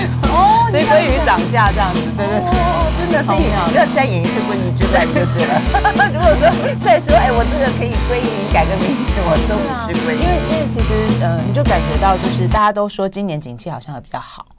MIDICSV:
0, 0, Header, 1, 3, 480
1, 0, Start_track
1, 0, Key_signature, 1, "minor"
1, 0, Tempo, 570342
1, 206, Time_signature, 4, 2, 24, 8
1, 10593, End_track
2, 0, Start_track
2, 0, Title_t, "Distorted electric guitar"
2, 0, Program_c, 0, 30
2, 0, Note_on_c, 0, 40, 67
2, 0, Note_on_c, 0, 47, 76
2, 158, Note_off_c, 0, 40, 0
2, 161, Note_off_c, 0, 47, 0
2, 200, Note_on_c, 0, 40, 88
2, 207, Note_on_c, 0, 47, 96
2, 213, Note_on_c, 0, 52, 101
2, 426, Note_off_c, 0, 40, 0
2, 428, Note_off_c, 0, 47, 0
2, 436, Note_on_c, 0, 40, 67
2, 438, Note_on_c, 0, 47, 69
2, 444, Note_off_c, 0, 52, 0
2, 635, Note_off_c, 0, 40, 0
2, 636, Note_off_c, 0, 47, 0
2, 665, Note_on_c, 0, 47, 100
2, 667, Note_on_c, 0, 54, 92
2, 677, Note_on_c, 0, 59, 115
2, 911, Note_off_c, 0, 47, 0
2, 912, Note_off_c, 0, 54, 0
2, 915, Note_on_c, 0, 50, 91
2, 917, Note_off_c, 0, 59, 0
2, 923, Note_on_c, 0, 57, 102
2, 926, Note_on_c, 0, 62, 104
2, 1156, Note_off_c, 0, 50, 0
2, 1161, Note_off_c, 0, 57, 0
2, 1162, Note_off_c, 0, 62, 0
2, 1165, Note_on_c, 0, 40, 65
2, 1172, Note_on_c, 0, 47, 75
2, 1361, Note_off_c, 0, 40, 0
2, 1364, Note_off_c, 0, 47, 0
2, 1401, Note_on_c, 0, 40, 95
2, 1407, Note_on_c, 0, 47, 91
2, 1412, Note_on_c, 0, 52, 102
2, 1635, Note_off_c, 0, 47, 0
2, 1637, Note_off_c, 0, 40, 0
2, 1645, Note_on_c, 0, 47, 69
2, 1646, Note_off_c, 0, 52, 0
2, 1647, Note_on_c, 0, 40, 62
2, 1841, Note_off_c, 0, 47, 0
2, 1843, Note_off_c, 0, 40, 0
2, 1878, Note_on_c, 0, 40, 68
2, 1884, Note_on_c, 0, 47, 76
2, 2078, Note_off_c, 0, 40, 0
2, 2081, Note_off_c, 0, 47, 0
2, 2133, Note_on_c, 0, 50, 85
2, 2134, Note_on_c, 0, 57, 99
2, 2140, Note_on_c, 0, 62, 96
2, 2361, Note_on_c, 0, 40, 87
2, 2364, Note_off_c, 0, 50, 0
2, 2367, Note_off_c, 0, 57, 0
2, 2368, Note_on_c, 0, 47, 98
2, 2371, Note_off_c, 0, 62, 0
2, 2372, Note_on_c, 0, 52, 115
2, 2601, Note_off_c, 0, 40, 0
2, 2604, Note_off_c, 0, 47, 0
2, 2606, Note_off_c, 0, 52, 0
2, 2610, Note_on_c, 0, 40, 62
2, 2614, Note_on_c, 0, 47, 70
2, 2805, Note_off_c, 0, 40, 0
2, 2807, Note_off_c, 0, 47, 0
2, 2852, Note_on_c, 0, 43, 91
2, 2860, Note_on_c, 0, 50, 85
2, 2861, Note_on_c, 0, 55, 108
2, 3087, Note_off_c, 0, 43, 0
2, 3091, Note_off_c, 0, 50, 0
2, 3092, Note_off_c, 0, 55, 0
2, 3092, Note_on_c, 0, 40, 89
2, 3102, Note_on_c, 0, 47, 99
2, 3102, Note_on_c, 0, 52, 109
2, 3327, Note_off_c, 0, 40, 0
2, 3332, Note_off_c, 0, 47, 0
2, 3332, Note_off_c, 0, 52, 0
2, 3338, Note_on_c, 0, 40, 64
2, 3341, Note_on_c, 0, 47, 68
2, 3529, Note_off_c, 0, 40, 0
2, 3531, Note_off_c, 0, 47, 0
2, 3577, Note_on_c, 0, 47, 92
2, 3582, Note_on_c, 0, 54, 94
2, 3584, Note_on_c, 0, 59, 104
2, 3809, Note_off_c, 0, 47, 0
2, 3812, Note_off_c, 0, 54, 0
2, 3813, Note_off_c, 0, 59, 0
2, 3821, Note_on_c, 0, 40, 64
2, 3824, Note_on_c, 0, 47, 72
2, 4010, Note_off_c, 0, 40, 0
2, 4012, Note_off_c, 0, 47, 0
2, 4045, Note_on_c, 0, 40, 85
2, 4051, Note_on_c, 0, 47, 84
2, 4059, Note_on_c, 0, 52, 92
2, 4283, Note_off_c, 0, 40, 0
2, 4286, Note_off_c, 0, 47, 0
2, 4290, Note_off_c, 0, 52, 0
2, 4291, Note_on_c, 0, 40, 68
2, 4297, Note_on_c, 0, 47, 72
2, 4485, Note_off_c, 0, 40, 0
2, 4488, Note_off_c, 0, 47, 0
2, 4531, Note_on_c, 0, 47, 91
2, 4537, Note_on_c, 0, 54, 96
2, 4542, Note_on_c, 0, 59, 99
2, 4760, Note_off_c, 0, 47, 0
2, 4763, Note_on_c, 0, 50, 89
2, 4769, Note_off_c, 0, 54, 0
2, 4771, Note_off_c, 0, 59, 0
2, 4773, Note_on_c, 0, 57, 101
2, 4779, Note_on_c, 0, 62, 105
2, 5002, Note_off_c, 0, 50, 0
2, 5006, Note_off_c, 0, 57, 0
2, 5009, Note_off_c, 0, 62, 0
2, 5012, Note_on_c, 0, 47, 68
2, 5013, Note_on_c, 0, 40, 65
2, 5205, Note_off_c, 0, 40, 0
2, 5205, Note_off_c, 0, 47, 0
2, 5248, Note_on_c, 0, 40, 90
2, 5255, Note_on_c, 0, 47, 93
2, 5257, Note_on_c, 0, 52, 96
2, 5474, Note_off_c, 0, 40, 0
2, 5477, Note_off_c, 0, 47, 0
2, 5485, Note_on_c, 0, 40, 63
2, 5487, Note_on_c, 0, 47, 73
2, 5488, Note_off_c, 0, 52, 0
2, 5681, Note_off_c, 0, 40, 0
2, 5682, Note_off_c, 0, 47, 0
2, 5730, Note_on_c, 0, 40, 66
2, 5737, Note_on_c, 0, 47, 68
2, 5923, Note_off_c, 0, 40, 0
2, 5926, Note_off_c, 0, 47, 0
2, 5974, Note_on_c, 0, 50, 93
2, 5976, Note_on_c, 0, 57, 97
2, 5979, Note_on_c, 0, 62, 102
2, 6205, Note_off_c, 0, 50, 0
2, 6207, Note_off_c, 0, 57, 0
2, 6208, Note_off_c, 0, 62, 0
2, 6209, Note_on_c, 0, 40, 87
2, 6221, Note_on_c, 0, 52, 105
2, 6222, Note_on_c, 0, 47, 92
2, 6434, Note_off_c, 0, 47, 0
2, 6436, Note_off_c, 0, 40, 0
2, 6444, Note_on_c, 0, 47, 73
2, 6446, Note_on_c, 0, 40, 65
2, 6449, Note_off_c, 0, 52, 0
2, 6639, Note_off_c, 0, 47, 0
2, 6640, Note_off_c, 0, 40, 0
2, 6664, Note_on_c, 0, 43, 92
2, 6667, Note_on_c, 0, 50, 92
2, 6677, Note_on_c, 0, 55, 103
2, 7146, Note_off_c, 0, 43, 0
2, 7149, Note_on_c, 0, 40, 89
2, 7151, Note_off_c, 0, 50, 0
2, 7156, Note_off_c, 0, 55, 0
2, 7158, Note_on_c, 0, 47, 93
2, 7160, Note_on_c, 0, 52, 104
2, 7389, Note_off_c, 0, 40, 0
2, 7393, Note_on_c, 0, 43, 93
2, 7395, Note_off_c, 0, 47, 0
2, 7397, Note_off_c, 0, 52, 0
2, 7398, Note_on_c, 0, 50, 86
2, 7406, Note_on_c, 0, 55, 104
2, 7626, Note_off_c, 0, 50, 0
2, 7629, Note_on_c, 0, 45, 91
2, 7631, Note_off_c, 0, 55, 0
2, 7633, Note_off_c, 0, 43, 0
2, 7635, Note_on_c, 0, 52, 99
2, 7642, Note_on_c, 0, 57, 107
2, 7863, Note_off_c, 0, 52, 0
2, 7863, Note_on_c, 0, 40, 90
2, 7869, Note_off_c, 0, 45, 0
2, 7873, Note_on_c, 0, 47, 89
2, 7873, Note_on_c, 0, 52, 96
2, 7878, Note_off_c, 0, 57, 0
2, 8108, Note_off_c, 0, 40, 0
2, 8111, Note_off_c, 0, 47, 0
2, 8113, Note_off_c, 0, 52, 0
2, 8119, Note_on_c, 0, 40, 68
2, 8121, Note_on_c, 0, 47, 70
2, 8315, Note_off_c, 0, 40, 0
2, 8317, Note_off_c, 0, 47, 0
2, 8359, Note_on_c, 0, 47, 100
2, 8366, Note_on_c, 0, 54, 101
2, 8367, Note_on_c, 0, 59, 112
2, 8596, Note_off_c, 0, 47, 0
2, 8599, Note_off_c, 0, 54, 0
2, 8600, Note_off_c, 0, 59, 0
2, 8601, Note_on_c, 0, 50, 89
2, 8605, Note_on_c, 0, 57, 98
2, 8614, Note_on_c, 0, 62, 99
2, 8837, Note_off_c, 0, 50, 0
2, 8839, Note_off_c, 0, 57, 0
2, 8843, Note_off_c, 0, 62, 0
2, 8844, Note_on_c, 0, 40, 63
2, 8847, Note_on_c, 0, 47, 80
2, 9038, Note_off_c, 0, 40, 0
2, 9039, Note_off_c, 0, 47, 0
2, 9085, Note_on_c, 0, 40, 92
2, 9094, Note_on_c, 0, 47, 96
2, 9099, Note_on_c, 0, 52, 98
2, 9319, Note_off_c, 0, 40, 0
2, 9323, Note_off_c, 0, 47, 0
2, 9326, Note_off_c, 0, 52, 0
2, 9328, Note_on_c, 0, 40, 66
2, 9334, Note_on_c, 0, 47, 72
2, 9520, Note_off_c, 0, 40, 0
2, 9522, Note_off_c, 0, 47, 0
2, 9575, Note_on_c, 0, 40, 63
2, 9582, Note_on_c, 0, 47, 78
2, 9763, Note_off_c, 0, 40, 0
2, 9767, Note_off_c, 0, 47, 0
2, 9821, Note_on_c, 0, 50, 96
2, 9831, Note_on_c, 0, 57, 89
2, 9831, Note_on_c, 0, 62, 93
2, 10047, Note_off_c, 0, 50, 0
2, 10048, Note_on_c, 0, 40, 92
2, 10052, Note_off_c, 0, 57, 0
2, 10052, Note_off_c, 0, 62, 0
2, 10055, Note_on_c, 0, 47, 97
2, 10057, Note_on_c, 0, 52, 99
2, 10281, Note_off_c, 0, 40, 0
2, 10285, Note_off_c, 0, 47, 0
2, 10286, Note_off_c, 0, 52, 0
2, 10290, Note_on_c, 0, 40, 66
2, 10294, Note_on_c, 0, 47, 73
2, 10481, Note_off_c, 0, 40, 0
2, 10483, Note_off_c, 0, 47, 0
2, 10526, Note_on_c, 0, 43, 89
2, 10532, Note_on_c, 0, 50, 97
2, 10536, Note_on_c, 0, 55, 101
2, 10593, Note_off_c, 0, 43, 0
2, 10593, Note_off_c, 0, 50, 0
2, 10593, Note_off_c, 0, 55, 0
2, 10593, End_track
3, 0, Start_track
3, 0, Title_t, "Drums"
3, 199, Note_on_c, 9, 36, 103
3, 204, Note_on_c, 9, 46, 58
3, 208, Note_on_c, 9, 38, 113
3, 283, Note_off_c, 9, 36, 0
3, 288, Note_off_c, 9, 46, 0
3, 292, Note_off_c, 9, 38, 0
3, 674, Note_on_c, 9, 46, 63
3, 678, Note_on_c, 9, 38, 110
3, 759, Note_off_c, 9, 46, 0
3, 762, Note_off_c, 9, 38, 0
3, 918, Note_on_c, 9, 36, 99
3, 1002, Note_off_c, 9, 36, 0
3, 1156, Note_on_c, 9, 46, 61
3, 1160, Note_on_c, 9, 38, 102
3, 1240, Note_off_c, 9, 46, 0
3, 1244, Note_off_c, 9, 38, 0
3, 1400, Note_on_c, 9, 36, 111
3, 1484, Note_off_c, 9, 36, 0
3, 1635, Note_on_c, 9, 46, 67
3, 1639, Note_on_c, 9, 38, 110
3, 1720, Note_off_c, 9, 46, 0
3, 1723, Note_off_c, 9, 38, 0
3, 2118, Note_on_c, 9, 46, 60
3, 2121, Note_on_c, 9, 38, 112
3, 2123, Note_on_c, 9, 36, 103
3, 2202, Note_off_c, 9, 46, 0
3, 2206, Note_off_c, 9, 38, 0
3, 2207, Note_off_c, 9, 36, 0
3, 2364, Note_on_c, 9, 36, 106
3, 2449, Note_off_c, 9, 36, 0
3, 2611, Note_on_c, 9, 46, 62
3, 2614, Note_on_c, 9, 38, 107
3, 2695, Note_off_c, 9, 46, 0
3, 2698, Note_off_c, 9, 38, 0
3, 2844, Note_on_c, 9, 36, 100
3, 2928, Note_off_c, 9, 36, 0
3, 3082, Note_on_c, 9, 46, 57
3, 3085, Note_on_c, 9, 38, 106
3, 3166, Note_off_c, 9, 46, 0
3, 3169, Note_off_c, 9, 38, 0
3, 3568, Note_on_c, 9, 46, 54
3, 3571, Note_on_c, 9, 38, 113
3, 3652, Note_off_c, 9, 46, 0
3, 3655, Note_off_c, 9, 38, 0
3, 4048, Note_on_c, 9, 36, 103
3, 4051, Note_on_c, 9, 49, 97
3, 4054, Note_on_c, 9, 38, 106
3, 4132, Note_off_c, 9, 36, 0
3, 4135, Note_off_c, 9, 49, 0
3, 4138, Note_off_c, 9, 38, 0
3, 4529, Note_on_c, 9, 46, 60
3, 4533, Note_on_c, 9, 38, 109
3, 4613, Note_off_c, 9, 46, 0
3, 4617, Note_off_c, 9, 38, 0
3, 4765, Note_on_c, 9, 36, 102
3, 4849, Note_off_c, 9, 36, 0
3, 5006, Note_on_c, 9, 46, 59
3, 5009, Note_on_c, 9, 38, 107
3, 5090, Note_off_c, 9, 46, 0
3, 5093, Note_off_c, 9, 38, 0
3, 5246, Note_on_c, 9, 36, 112
3, 5330, Note_off_c, 9, 36, 0
3, 5488, Note_on_c, 9, 46, 62
3, 5491, Note_on_c, 9, 38, 106
3, 5572, Note_off_c, 9, 46, 0
3, 5576, Note_off_c, 9, 38, 0
3, 5963, Note_on_c, 9, 46, 67
3, 5965, Note_on_c, 9, 36, 107
3, 5967, Note_on_c, 9, 38, 115
3, 6047, Note_off_c, 9, 46, 0
3, 6049, Note_off_c, 9, 36, 0
3, 6051, Note_off_c, 9, 38, 0
3, 6206, Note_on_c, 9, 36, 102
3, 6290, Note_off_c, 9, 36, 0
3, 6447, Note_on_c, 9, 46, 68
3, 6450, Note_on_c, 9, 38, 108
3, 6531, Note_off_c, 9, 46, 0
3, 6534, Note_off_c, 9, 38, 0
3, 6687, Note_on_c, 9, 36, 94
3, 6771, Note_off_c, 9, 36, 0
3, 6925, Note_on_c, 9, 46, 62
3, 6928, Note_on_c, 9, 38, 101
3, 7009, Note_off_c, 9, 46, 0
3, 7013, Note_off_c, 9, 38, 0
3, 7163, Note_on_c, 9, 36, 111
3, 7247, Note_off_c, 9, 36, 0
3, 7406, Note_on_c, 9, 46, 61
3, 7409, Note_on_c, 9, 38, 116
3, 7490, Note_off_c, 9, 46, 0
3, 7494, Note_off_c, 9, 38, 0
3, 7642, Note_on_c, 9, 36, 105
3, 7726, Note_off_c, 9, 36, 0
3, 7872, Note_on_c, 9, 46, 59
3, 7875, Note_on_c, 9, 38, 119
3, 7878, Note_on_c, 9, 36, 102
3, 7956, Note_off_c, 9, 46, 0
3, 7960, Note_off_c, 9, 38, 0
3, 7963, Note_off_c, 9, 36, 0
3, 8364, Note_on_c, 9, 46, 59
3, 8368, Note_on_c, 9, 38, 113
3, 8449, Note_off_c, 9, 46, 0
3, 8452, Note_off_c, 9, 38, 0
3, 8601, Note_on_c, 9, 36, 105
3, 8686, Note_off_c, 9, 36, 0
3, 8841, Note_on_c, 9, 46, 56
3, 8844, Note_on_c, 9, 38, 102
3, 8925, Note_off_c, 9, 46, 0
3, 8928, Note_off_c, 9, 38, 0
3, 9082, Note_on_c, 9, 36, 108
3, 9167, Note_off_c, 9, 36, 0
3, 9326, Note_on_c, 9, 46, 61
3, 9329, Note_on_c, 9, 38, 113
3, 9410, Note_off_c, 9, 46, 0
3, 9413, Note_off_c, 9, 38, 0
3, 9808, Note_on_c, 9, 36, 114
3, 9809, Note_on_c, 9, 46, 64
3, 9812, Note_on_c, 9, 38, 105
3, 9892, Note_off_c, 9, 36, 0
3, 9893, Note_off_c, 9, 46, 0
3, 9896, Note_off_c, 9, 38, 0
3, 10049, Note_on_c, 9, 36, 101
3, 10133, Note_off_c, 9, 36, 0
3, 10296, Note_on_c, 9, 46, 61
3, 10300, Note_on_c, 9, 38, 114
3, 10380, Note_off_c, 9, 46, 0
3, 10384, Note_off_c, 9, 38, 0
3, 10532, Note_on_c, 9, 36, 105
3, 10593, Note_off_c, 9, 36, 0
3, 10593, End_track
0, 0, End_of_file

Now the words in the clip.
哦。所以鲑鱼涨价这样子，对对对，真的是要再演一次鲑鱼之乱就是了。如果说再说，哎，我这个可以鲑鱼，你改个名字， 我送你吃鲑鱼。因为因为其实，呃，你就感觉到，就是大家都说今年景气好像会比较好。